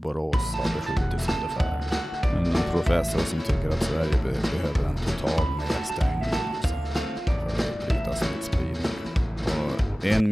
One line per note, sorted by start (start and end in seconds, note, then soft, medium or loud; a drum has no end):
0.33 0.70 A1 medium
0.33 0.94 A2 medium
0.33 0.53 B5 loud
0.33 kick loud
0.33 snare soft
0.54 0.85 A5 loud
0.54 snare soft
0.60 snare soft
0.64 0.84 E3 medium
0.64 0.85 A3 medium
0.64 0.85 C#4 loud
0.64 0.84 E4 loud
0.64 snare loud
0.64 hi-hat pedal medium
0.85 0.97 C#4 soft
0.85 0.96 E4 medium
0.85 0.97 A5 loud
0.85 muted upright bass stroke medium
0.85 snare soft
0.97 1.33 E1 medium
0.97 1.27 B2 medium
0.97 1.17 F#5 medium
0.97 kick loud
0.97 snare soft
1.17 1.28 E5 medium
1.17 snare soft
1.23 snare soft
1.28 1.59 C#3 medium
1.28 1.59 A5 loud
1.28 snare loud
1.28 hi-hat pedal medium
1.48 muted upright bass stroke medium
1.48 snare soft
1.60 1.96 D2 medium
1.60 1.90 D3 medium
1.60 1.90 F#5 loud
1.60 kick loud
1.60 snare soft
1.80 snare soft
1.86 snare soft
1.91 2.22 D3 medium
1.91 2.22 A3 medium
1.91 2.22 D4 medium
1.91 2.23 F#4 loud
1.91 2.24 F#5 medium
1.91 snare loud
1.91 hi-hat pedal medium
2.12 muted upright bass stroke medium
2.12 snare soft
2.23 2.59 A1 medium
2.23 2.84 A2 medium
2.23 2.54 D5 medium
2.23 kick loud
2.23 snare soft
2.44 snare soft
2.49 snare soft
2.55 2.74 D3 medium
2.55 2.74 A3 medium
2.55 2.74 D4 medium
2.55 2.73 F#4 loud
2.55 2.86 D5 medium
2.55 snare loud
2.55 hi-hat pedal medium
2.75 2.86 D4 soft
2.75 2.86 F#4 medium
2.75 muted upright bass stroke medium
2.75 snare soft
2.86 3.22 A1 medium
2.86 3.47 A2 medium
2.86 3.17 E5 medium
2.86 kick loud
2.86 snare soft
3.07 snare soft
3.12 snare soft
3.17 3.37 E3 medium
3.17 3.37 A3 medium
3.17 3.37 C#4 loud
3.17 3.37 E4 medium
3.17 4.08 C#5 medium
3.17 snare loud
3.17 hi-hat pedal medium
3.38 3.50 C#4 soft
3.38 3.49 E4 medium
3.38 muted upright bass stroke medium
3.38 snare soft
3.49 3.86 E1 medium
3.49 4.10 E2 medium
3.49 kick loud
3.49 snare soft
3.70 snare soft
3.76 snare soft
3.80 4.00 E3 medium
3.80 4.00 A3 medium
3.80 4.01 C#4 medium
3.80 4.00 E4 medium
3.80 snare loud
3.80 hi-hat pedal medium
4.00 4.13 C#4 medium
4.00 4.12 E4 medium
4.00 muted upright bass stroke medium
4.00 snare soft
4.12 4.49 A1 medium
4.12 4.73 A2 medium
4.12 kick loud
4.12 snare soft
4.33 snare soft
4.39 snare soft
4.43 4.63 E3 medium
4.43 4.63 A3 medium
4.43 4.64 C#4 medium
4.43 4.62 E4 loud
4.43 snare loud
4.43 hi-hat pedal medium
4.64 4.75 C#4 soft
4.64 4.75 E4 medium
4.64 muted upright bass stroke medium
4.64 snare soft
4.75 5.11 E1 medium
4.75 5.36 E2 medium
4.75 kick loud
4.75 snare soft
4.95 snare soft
5.01 snare soft
5.06 5.26 E3 medium
5.06 5.26 A3 medium
5.06 5.26 C#4 medium
5.06 5.25 E4 medium
5.06 snare medium
5.06 hi-hat pedal medium
5.26 5.38 C#4 soft
5.26 5.38 E4 medium
5.26 muted upright bass stroke medium
5.26 snare loud
5.38 5.74 D2 medium
5.38 5.67 D3 medium
5.38 5.58 B5 loud
5.38 kick loud
5.38 snare soft
5.58 5.88 A5 loud
5.58 snare soft
5.65 5.88 D3 medium
5.65 snare soft
5.69 5.89 A3 medium
5.69 5.89 D4 medium
5.69 5.88 F#4 loud
5.69 snare loud
5.69 hi-hat pedal medium
5.89 6.01 D4 medium
5.89 6.00 F#4 medium
5.89 6.00 A5 loud
5.89 muted upright bass stroke medium
5.89 snare soft
6.01 6.37 A1 medium
6.01 6.62 A2 medium
6.01 6.22 F#5 loud
6.01 kick loud
6.01 snare soft
6.21 6.33 E5 medium
6.21 snare soft
6.27 snare soft
6.32 6.52 D3 medium
6.32 6.52 A3 medium
6.32 6.52 D4 medium
6.32 6.51 F#4 medium
6.32 6.62 A5 loud
6.32 snare loud
6.32 hi-hat pedal medium
6.52 6.64 D4 medium
6.52 6.64 F#4 medium
6.52 muted upright bass stroke medium
6.52 snare soft
6.64 7.00 D2 medium
6.64 6.93 D3 medium
6.64 6.95 F5 medium
6.64 kick loud
6.64 snare soft
6.84 snare soft
6.90 snare soft
6.95 7.15 D3 medium
6.95 7.15 A3 medium
6.95 7.15 C4 loud
6.95 7.14 F4 medium
6.95 7.28 F5 loud
6.95 snare loud
6.95 hi-hat pedal medium
7.15 7.27 C4 soft
7.15 7.27 F4 medium
7.15 muted upright bass stroke medium
7.15 snare soft
7.27 7.63 A1 medium
7.27 7.58 F2 loud
7.27 7.58 D5 medium
7.27 kick loud
7.27 snare soft
7.47 snare soft
7.53 snare soft
7.58 7.89 G2 medium
7.58 7.91 D5 medium
7.58 snare loud
7.58 hi-hat pedal medium
7.78 muted upright bass stroke medium
7.78 snare soft
7.90 8.26 A1 loud
7.90 8.51 A2 medium
7.90 8.23 E5 loud
7.90 kick loud
7.90 snare soft
8.10 snare soft
8.16 snare soft
8.21 8.41 E3 medium
8.21 8.41 A3 medium
8.21 8.41 C#4 medium
8.21 8.39 E4 medium
8.21 9.12 C#5 medium
8.21 snare loud
8.21 hi-hat pedal medium
8.41 8.53 C#4 soft
8.41 8.52 E4 medium
8.41 muted upright bass stroke medium
8.41 snare soft
8.52 9.14 E2 loud
8.52 8.89 E2 medium
8.52 kick loud
8.52 snare soft
8.73 snare soft
8.79 snare soft
8.84 9.04 E3 medium
8.84 9.04 A3 medium
8.84 9.04 C#4 medium
8.84 9.03 E4 loud
8.84 snare loud
8.84 hi-hat pedal medium
9.04 9.17 C#4 medium
9.04 9.16 E4 medium
9.04 muted upright bass stroke medium
9.04 snare soft
9.16 9.52 A1 medium
9.16 9.77 A2 medium
9.16 kick loud
9.16 snare soft
9.36 snare soft
9.42 snare soft
9.47 9.67 E3 medium
9.47 9.67 A3 medium
9.47 9.68 C#4 medium
9.47 9.67 E4 loud
9.47 snare loud
9.47 hi-hat pedal medium
9.68 9.80 C#4 soft
9.68 9.79 E4 medium
9.68 muted upright bass stroke medium
9.68 snare soft
9.79 9.96 G1 medium
9.79 10.20 E2 medium
9.79 kick loud
9.79 snare soft
10.00 snare soft
10.05 snare soft
10.10 10.20 F#1 medium
10.10 10.20 E3 medium
10.10 10.20 A3 medium
10.10 10.20 C#4 loud
10.10 10.20 E4 loud
10.10 snare medium
10.10 hi-hat pedal medium